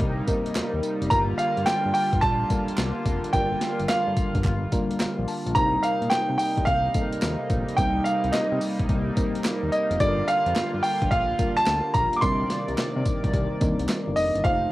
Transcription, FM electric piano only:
0.00 0.27 G3 medium
0.00 0.28 A#3 medium
0.00 0.28 C4 medium
0.00 0.28 D#4 medium
0.00 0.28 A#4 medium
0.27 0.96 G3 medium
0.27 0.96 A#3 medium
0.27 0.96 C4 medium
0.27 0.96 D#4 medium
0.27 0.96 A#4 loud
1.10 1.99 G3 medium
1.10 1.99 A#3 medium
1.10 1.99 D4 medium
1.10 1.99 F4 medium
1.10 1.99 A#4 medium
2.50 3.18 G3 medium
2.50 3.18 A#3 medium
2.50 3.18 D4 medium
2.50 3.18 F4 medium
2.50 3.19 A#4 medium
3.33 4.21 G3 medium
3.33 4.21 A#3 medium
3.33 4.21 D4 medium
3.33 4.21 F4 medium
3.33 4.22 A#4 medium
4.72 5.40 G3 medium
4.72 5.40 A#3 medium
4.72 5.40 D4 medium
4.72 5.40 F4 medium
4.72 5.41 A#4 loud
5.00 5.26 F5 medium
5.28 5.54 A5 medium
5.55 6.43 G3 medium
5.55 6.43 A#3 medium
5.55 6.43 C4 medium
5.55 6.44 D#4 medium
5.55 6.44 A#4 medium
6.94 7.62 G3 medium
6.94 7.62 A#3 medium
6.94 7.63 C4 medium
6.94 7.63 D#4 medium
6.94 7.03 A4 medium
7.02 7.66 A#4 medium
7.77 8.65 G3 medium
7.77 8.66 A#3 medium
7.77 8.66 C4 medium
7.77 8.66 D#4 medium
7.77 8.66 A#4 medium
9.16 9.85 G3 medium
9.16 9.85 A#3 medium
9.16 9.85 C4 medium
9.16 9.85 D#4 medium
9.16 9.85 A#4 loud
10.00 10.88 G3 medium
10.00 10.88 A#3 medium
10.00 10.88 D4 medium
10.00 10.88 F4 medium
10.00 10.09 A4 medium
10.07 10.92 A#4 medium
11.38 12.07 G3 medium
11.38 12.07 A#3 medium
11.38 12.07 D4 medium
11.38 12.07 F4 medium
11.38 12.07 A#4 medium
12.22 13.10 G3 medium
12.22 13.10 C4 medium
12.22 13.10 D4 medium
12.22 13.10 D#4 medium
12.22 13.10 A#4 medium
13.61 14.29 G3 medium
13.61 14.29 C4 medium
13.61 14.29 D4 medium
13.61 14.29 D#4 medium
13.61 14.29 A#4 loud
14.44 14.71 A3 medium
14.44 14.71 D#4 medium
14.44 14.71 F4 medium
14.44 14.71 C5 medium

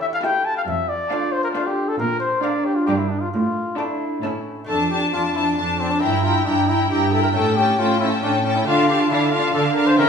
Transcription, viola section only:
0.00 0.12 E4 medium
0.22 0.55 E4 medium
1.11 1.44 D4 medium
1.55 1.88 D4 soft
2.43 2.76 D4 soft
2.88 3.21 D4 soft
3.78 4.12 D4 soft
4.24 4.57 C#4 soft
4.68 4.90 D4 soft
4.92 5.12 D4 soft
5.14 5.35 D4 soft
5.36 5.56 D4 soft
5.58 5.79 D4 soft
5.80 6.02 D4 soft
6.02 6.23 E4 soft
6.24 6.45 E4 soft
6.47 6.68 E4 soft
6.69 6.90 E4 soft
6.91 7.12 E4 soft
7.13 7.34 E4 soft
7.34 7.56 C#4 soft
7.58 7.78 C#4 soft
7.79 8.00 C#4 soft
8.01 8.21 C#4 soft
8.22 8.44 C#4 soft
8.45 8.66 C#4 soft
8.67 8.88 D4 medium
8.89 9.09 D4 soft
9.10 9.31 D4 medium
9.32 9.52 D4 soft
9.53 9.75 D4 soft
9.76 9.98 D4 soft
9.98 10.09 C#4 medium

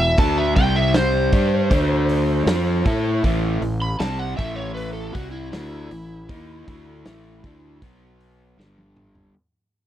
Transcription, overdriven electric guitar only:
0.00 0.11 E2 medium
0.00 0.10 B2 medium
0.18 0.55 D3 medium
0.18 0.56 A3 medium
0.18 0.56 D4 medium
0.57 1.32 C3 medium
0.57 1.32 G3 medium
0.57 1.32 C4 medium
1.33 1.70 G3 medium
1.33 1.70 D4 loud
1.33 1.70 G4 loud
1.70 2.46 D3 medium
1.70 2.46 A3 medium
1.70 2.46 D4 loud
2.48 2.85 F3 medium
2.48 2.85 C4 medium
2.48 2.85 F4 medium
2.86 3.22 A3 medium
2.86 3.23 E4 medium
2.86 3.23 A4 medium
3.24 3.61 A2 medium
3.24 3.61 E3 loud
3.24 3.62 A3 loud
3.62 3.93 A2 medium
3.62 3.93 E3 medium
4.00 4.37 C3 medium
4.00 4.37 G3 medium
4.00 4.38 C4 loud
4.37 5.13 A2 loud
4.37 5.13 E3 loud
4.37 5.13 A3 loud
5.14 5.51 C3 medium
5.14 5.52 G3 loud
5.14 5.52 C4 medium
5.53 5.90 D3 medium
5.53 5.90 A3 loud
5.53 5.90 D4 loud
5.91 6.21 A2 medium
5.91 6.22 E3 medium
6.29 6.66 D#3 medium
6.29 6.66 A#3 medium
6.29 6.67 D#4 loud
6.67 7.04 D3 medium
6.67 7.04 A3 medium
6.67 7.05 D4 medium
7.06 7.42 A2 medium
7.06 7.43 E3 medium
7.06 7.43 A3 medium
7.45 7.81 D3 loud
7.45 7.81 A3 loud
7.45 7.82 D4 loud
7.82 8.57 B2 medium
7.82 8.57 F#3 loud
7.82 8.58 B3 loud
8.58 9.33 G2 medium
8.58 9.34 D3 loud
8.58 9.34 G3 loud

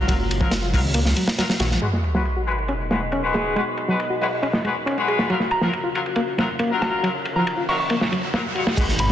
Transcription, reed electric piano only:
0.08 0.12 F#3 loud
0.40 0.47 F3 loud
0.62 0.66 F4 medium
0.95 0.99 A#3 loud
1.17 1.27 F#3 medium
1.38 1.42 F#3 loud
1.49 1.53 F#3 loud
1.60 1.67 F#4 loud
1.71 1.81 F3 medium
1.82 1.86 G#3 medium
2.14 2.21 F#3 medium
2.37 2.41 F#4 medium
2.69 2.73 C#4 medium
2.90 2.95 G#3 medium
3.12 3.23 C#4 medium
3.34 3.55 G#4 medium
3.56 3.60 G#3 medium
3.88 3.95 F#3 medium
4.10 4.14 F#4 medium
4.43 4.47 C#4 medium
4.64 4.69 G#3 medium
4.86 4.96 C#4 medium
5.08 5.29 G#4 medium
5.30 5.34 F#3 loud
5.62 5.69 F3 loud
5.84 5.88 F4 medium
6.16 6.21 A#3 loud
6.38 6.42 F#3 medium
6.59 6.70 A#3 loud
6.81 7.02 F#4 medium
7.03 7.07 F#3 loud
7.36 7.43 F3 loud
7.57 7.62 F4 medium
7.90 7.95 A#3 loud
8.12 8.16 F#3 medium
8.34 8.44 A#3 loud
8.55 8.76 F#4 medium
8.77 8.82 G#3 loud

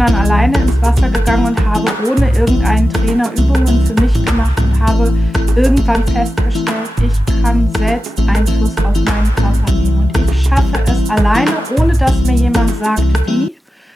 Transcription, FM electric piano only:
0.07 0.51 E3 medium
0.07 0.51 G3 medium
0.07 0.51 C4 medium
0.07 0.51 E4 loud
0.55 0.69 E3 medium
0.55 0.69 G3 medium
0.55 0.69 C4 medium
0.55 0.70 E4 medium
0.97 1.16 E3 medium
0.97 1.16 G3 medium
0.97 1.16 C4 medium
0.97 1.16 E4 medium
1.27 1.46 E3 loud
1.27 1.46 G3 medium
1.27 1.46 C4 medium
1.27 1.46 E4 loud
1.74 1.89 E3 medium
1.74 1.89 G3 medium
1.74 1.89 C4 medium
1.74 1.90 E4 medium
2.47 2.90 E3 medium
2.47 2.90 G3 medium
2.47 2.91 C4 medium
2.47 2.91 E4 loud
2.94 3.09 E3 medium
2.94 3.09 G3 medium
2.94 3.09 C4 medium
2.94 3.09 E4 medium
3.37 3.56 E3 medium
3.37 3.56 G3 medium
3.37 3.56 C4 medium
3.37 3.56 E4 medium
3.67 3.86 E3 medium
3.67 3.86 G3 medium
3.67 3.86 C4 medium
3.67 3.86 E4 loud
4.15 4.29 E3 medium
4.15 4.29 G3 medium
4.15 4.30 C4 medium
4.15 4.30 E4 medium
4.57 4.76 E3 medium
4.57 4.76 G3 medium
4.57 4.76 C4 medium
4.57 4.76 E4 medium
4.87 5.31 E3 medium
4.87 5.31 A3 medium
4.87 5.31 C4 medium
4.87 5.31 E4 loud
5.35 5.49 E3 medium
5.35 5.49 A3 medium
5.35 5.50 C4 medium
5.35 5.50 E4 medium
5.77 5.96 E3 medium
5.77 5.96 A3 medium
5.77 5.96 C4 medium
5.77 5.97 E4 medium
6.07 6.26 E3 medium
6.07 6.26 A3 medium
6.07 6.26 C4 medium
6.07 6.26 E4 loud
6.55 6.69 E3 medium
6.55 6.69 A3 medium
6.55 6.69 C4 medium
6.55 6.70 E4 medium
7.27 7.71 E3 medium
7.27 7.71 A3 medium
7.27 7.71 C4 medium
7.27 7.71 E4 loud
7.75 7.89 E3 medium
7.75 7.89 A3 medium
7.75 7.89 C4 medium
7.75 7.90 E4 medium
8.17 8.36 E3 medium
8.17 8.36 A3 medium
8.17 8.36 C4 medium
8.17 8.37 E4 medium
8.47 8.66 E3 loud
8.47 8.66 A3 medium
8.47 8.66 C4 medium
8.47 8.66 E4 loud
8.95 9.09 E3 medium
8.95 9.09 A3 medium
8.95 9.10 C4 medium
8.95 9.10 E4 medium
9.37 9.56 E3 medium
9.37 9.56 A3 medium
9.37 9.56 C4 medium
9.37 9.57 E4 medium
9.67 10.11 E3 medium
9.67 10.11 G3 medium
9.67 10.11 C4 medium
9.67 10.11 E4 loud
10.15 10.29 E3 medium
10.15 10.29 G3 medium
10.15 10.29 C4 medium
10.15 10.30 E4 medium
10.57 10.76 E3 medium
10.57 10.76 G3 medium
10.57 10.76 C4 medium
10.57 10.77 E4 medium
10.87 11.06 E3 medium
10.87 11.06 G3 medium
10.87 11.06 C4 medium
10.87 11.06 E4 loud
11.35 11.49 E3 medium
11.35 11.49 G3 medium
11.35 11.49 C4 medium
11.35 11.50 E4 medium
12.07 12.50 E3 medium
12.07 12.51 G3 medium
12.07 12.51 C4 medium
12.07 12.51 E4 loud
12.54 12.69 E3 medium
12.54 12.69 G3 medium
12.54 12.70 C4 medium
12.54 12.70 E4 medium
12.97 13.16 E3 medium
12.97 13.16 G3 medium
12.97 13.16 C4 medium
12.97 13.16 E4 medium
13.27 13.46 E3 medium
13.27 13.46 G3 medium
13.27 13.46 C4 medium
13.27 13.46 E4 loud

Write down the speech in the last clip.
dann alleine ins Wasser gegangen und habe ohne irgendeinen Trainer Übungen für mich gemacht und habe irgendwann festgestellt, ich kann selbst Einfluss auf meinen Körper nehmen. Und ich schaffe es alleine, ohne dass mir jemand sagt, wie,